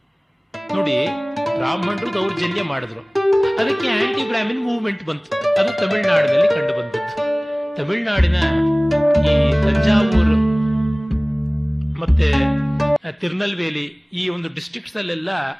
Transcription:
0.54 oud E4
0.69 oud D4
1.06 oud C#4
1.36 oud D4
1.46 oud E4
1.83 oud F4
1.90 oud F4
1.98 oud F4
2.06 oud F4
2.13 oud F4
2.21 oud F4
2.29 oud F4
2.37 oud F4
2.43 oud F4
2.51 oud F4
2.58 oud F4
3.15 oud G4
3.33 oud A4
3.43 oud A#4
3.58 oud A4
3.69 oud G4
3.80 oud F4
4.00 oud G4
4.13 oud G4
4.19 oud A4
5.31 oud C#5
5.41 oud C#5 D5
5.56 oud E5
5.68 oud F5
5.78 oud F5
5.91 oud E5
6.03 oud D5
6.16 oud C#5
6.28 oud D5
6.41 oud C#5
6.50 oud A#4
6.94 oud A4
7.17 oud D4
8.18 upright bass D2
8.42 oud E4
8.91 oud D4
9.15 upright bass D2, oud D4
9.26 oud A#3
9.52 oud A3
9.63 oud G3
9.75 oud A3
10.00 oud A#3
10.12 upright bass D2, oud A3
11.11 upright bass D2
12.08 upright bass D2
12.33 oud C#4
12.80 oud D4

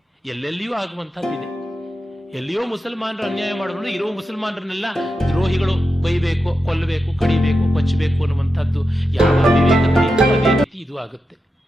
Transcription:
1.22 nylon-string guitar G3 C4 F4
3.22 nylon-string guitar G3 C4 F4
4.95 nylon-string guitar G3 C4 F4
5.20 fingered electric bass F1, nylon-string guitar A3 C4 F4
7.21 fingered electric bass F1, nylon-string guitar A3 C4 F4
9.20 fingered electric bass F1, steel pan E4 C5, cowbell
9.44 nylon-string guitar A3 C4 F4, steel pan F4 D5
9.69 steel pan A4 E5, cowbell
9.95 nylon-string guitar A3 C4 F4, steel pan A4 F5
10.08 nylon-string guitar A3 C4 F4
10.19 fingered electric bass C2, steel pan C5 G5, cowbell
10.45 nylon-string guitar A3 C4 F4, steel pan G4 E5
10.58 nylon-string guitar A3 C4 D4

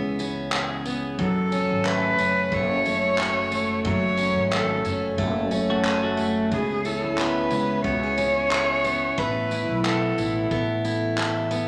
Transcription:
Already playing: upright bass C#2, steel-string acoustic guitar C#3 E3 B3 C#4 G#4
0.19 steel-string acoustic guitar B3 C#4, tambourine
0.52 steel-string acoustic guitar C#4 G#4, clap
0.86 steel-string acoustic guitar B3, tambourine
1.19 upright bass F#1, steel-string acoustic guitar F#2 F#3, cello A4, kick
1.52 steel-string acoustic guitar C#4, tambourine
1.70 upright bass G#1
1.85 steel-string acoustic guitar A3, cello B4, clap
2.18 upright bass F#1, steel-string acoustic guitar C#4, tambourine
2.52 upright bass F#1, steel-string acoustic guitar A3 A4, cello C#5, kick
2.85 steel-string acoustic guitar A3 C#4, tambourine
3.18 steel-string acoustic guitar C#4 F#4, clap
3.52 steel-string acoustic guitar A3, tambourine
3.85 upright bass F#1, steel-string acoustic guitar F#2 F#3, cello C#5, kick
4.17 steel-string acoustic guitar C#4, tambourine
4.37 upright bass G#1
4.51 steel-string acoustic guitar A3, cello A4, clap
4.85 upright bass F#1, steel-string acoustic guitar C#4, tambourine
5.18 upright bass F#1, steel-string acoustic guitar A3 A4, kick
5.51 steel-string acoustic guitar A3 C#4, tambourine
5.70 clean electric guitar A3 F#4
5.85 clean electric guitar C#4 A4, steel-string acoustic guitar C#4 F#4, clap
6.03 clean electric guitar A3 F#4
6.17 steel-string acoustic guitar A3, tambourine
6.52 upright bass C#2, steel-string acoustic guitar C#3 B3, cello G#4, kick
6.85 steel-string acoustic guitar C#4 E4, cello A4, tambourine
7.04 upright bass D2
7.18 steel-string acoustic guitar B3, cello B4, clap
7.51 upright bass C#2, steel-string acoustic guitar C#4 E4, tambourine
7.84 upright bass C#2, steel-string acoustic guitar B3 F#4, cello C#5, kick
8.03 steel-string acoustic guitar G#4
8.17 steel-string acoustic guitar B3 C#4, tambourine
8.51 steel-string acoustic guitar E4 G#4, clap
8.84 steel-string acoustic guitar B3, tambourine
9.17 upright bass A1, steel-string acoustic guitar A3 B3, cello B4, kick
9.51 steel-string acoustic guitar E4, tambourine
9.69 upright bass B1
9.84 steel-string acoustic guitar B3, cello A4, clap
10.18 upright bass A1, steel-string acoustic guitar E4, tambourine
10.51 upright bass A1, steel-string acoustic guitar B3 A4, kick
10.85 steel-string acoustic guitar B3 E4, tambourine
11.18 steel-string acoustic guitar E4 A4, clap
11.51 steel-string acoustic guitar B3, tambourine

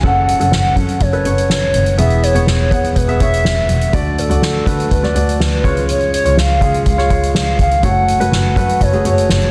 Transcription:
Already playing: grand piano F5
0.03 double bass F#1, grand piano C#4 A4 F#5, soft synth lead F#5, kick, crash
0.28 closed hi-hat
0.39 double bass F#1, grand piano C#4 A4 F#5, closed hi-hat
0.51 double bass F#1, soft synth lead F#5, snare
0.76 double bass F#2, grand piano C#4 A4 F#5, kick, closed hi-hat
0.88 closed hi-hat
1.00 double bass F#1, soft synth lead C#5, kick, closed hi-hat
1.12 grand piano C#4 A4 B4, closed hi-hat
1.24 double bass F#1, grand piano C#4 A4 C#5, closed hi-hat
1.38 closed hi-hat
1.50 double bass F#1, soft synth lead C#5, snare
1.74 double bass F#1, closed hi-hat
1.86 closed hi-hat
1.98 double bass E1, grand piano E3 B3 G#4 E5, soft synth lead E5, closed hi-hat
2.10 closed hi-hat
2.23 soft synth lead C#5, closed hi-hat
2.34 double bass E1, grand piano B3 G#4 C#5, closed hi-hat
2.47 double bass E1, snare
2.71 double bass E2, grand piano B3 G#4 F#5, kick, closed hi-hat
2.84 closed hi-hat
2.96 double bass E1, soft synth lead B4, kick, closed hi-hat
3.07 grand piano B3 G#4 E5, closed hi-hat
3.20 double bass E1, grand piano B3 G#4 C#5, soft synth lead E5, kick, closed hi-hat
3.34 closed hi-hat
3.44 double bass E1, snare
3.69 double bass E1, closed hi-hat
3.81 closed hi-hat
3.93 double bass D2, grand piano D3 A3 F#4 D5, soft synth lead D5, kick, closed hi-hat
4.18 soft synth lead A4, closed hi-hat
4.29 double bass D2, grand piano A3 F#4 D5, closed hi-hat
4.42 double bass D2, snare
4.66 double bass D3, grand piano A3 F#4 B4, kick, closed hi-hat
4.80 closed hi-hat
4.91 double bass D2, soft synth lead B4, kick, closed hi-hat
5.03 grand piano A3 F#4 D5, snare
5.15 double bass D2, grand piano A3 F#4 D5, closed hi-hat
5.29 closed hi-hat
5.39 double bass D2, soft synth lead B4, snare
5.63 double bass C#2, grand piano C#3 G#3 F4 C#5, kick, closed hi-hat
5.77 closed hi-hat
5.89 soft synth lead C#5, closed hi-hat
6.00 closed hi-hat
6.14 soft synth lead C#5, closed hi-hat
6.24 double bass C#2, grand piano G#3 F4 C#5, closed hi-hat
6.37 double bass C#2, soft synth lead F5, snare
6.61 double bass C#3, grand piano G#3 F4 G#4, kick, closed hi-hat
6.74 closed hi-hat
6.86 double bass C#2, soft synth lead F5, kick, closed hi-hat
6.97 grand piano G#3 F4 C#5, snare
7.09 double bass C#2, grand piano G#3 F4 C#5, kick, closed hi-hat
7.23 closed hi-hat
7.34 double bass C#2, soft synth lead F5, snare
7.59 double bass C#2, soft synth lead F5, kick, closed hi-hat
7.71 closed hi-hat
7.83 double bass F#1, grand piano A3 F#4 C#5, soft synth lead F#5, kick, closed hi-hat
8.08 closed hi-hat
8.19 double bass F#1, grand piano A3 F#4 B4, closed hi-hat
8.32 double bass F#1, soft synth lead F#5, snare
8.56 double bass F#2, grand piano A3 F#4 B4, kick, closed hi-hat
8.69 closed hi-hat
8.81 double bass F#1, soft synth lead C#5, kick, closed hi-hat
8.93 grand piano A3 F#4 G#4, closed hi-hat
9.05 double bass F#1, grand piano A3 F#4 C#5, soft synth lead C#5, closed hi-hat
9.18 closed hi-hat
9.29 double bass F#1, soft synth lead C#5, snare
9.41 closed hi-hat

